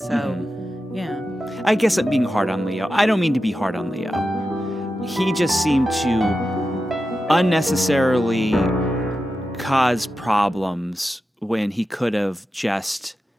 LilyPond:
<<
  \new Staff \with { instrumentName = "Grand piano" } { \time 3/4 \key b \minor \tempo 4 = 85 d''4. fis''8 e''4 | dis''8 b'2~ b'8 | g''4. b''8 a''8 g''8 | fis''4 e''8 d''8 ais'4 |
<b,, fis, fis b d' fis' d''>8 r2 r8 | }
  \new Staff \with { instrumentName = "Grand piano" } { \time 3/4 \key b \minor b,16 b16 <d' fis'>16 fis8 b16 <d' fis'>16 fis8 b16 <d' fis'>16 fis16 | a,16 b16 <dis' fis'>16 a8 b16 <dis' fis'>16 a8 b16 <dis' fis'>16 a16 | g,16 b16 <e' g'>16 g8 b16 <e' g'>16 g16 e,16 b16 <e' b'>16 b,16 | fis,16 b16 <d' fis'>16 fis8 b16 <d' fis'>16 fis16 fis,16 cis'16 <e' fis'>16 cis16 |
r2. | }
>>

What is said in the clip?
So, mm-hmm. yeah, I guess I'm being hard on Leo. I don't mean to be hard on Leo. He just seemed to unnecessarily cause problems when he could have just